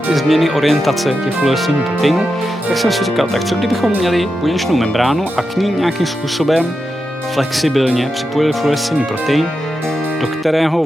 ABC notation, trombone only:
X:1
M:6/8
L:1/8
Q:3/8=92
K:Bb
V:1 name="Trombone"
G,3 G,3 | A,3 A,3 | B,3 B,3 | A,4- A, z |
D6 | C6 | _D3 D3 | E3 E3 |]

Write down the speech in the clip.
ty změny orientace těch fluorescentních proteinů, tak jsem si říkal, tak co kdybychom měli buněčnou membránu a k ní nějakým způsobem flexibilně připojili fluorescentní protein, do kterého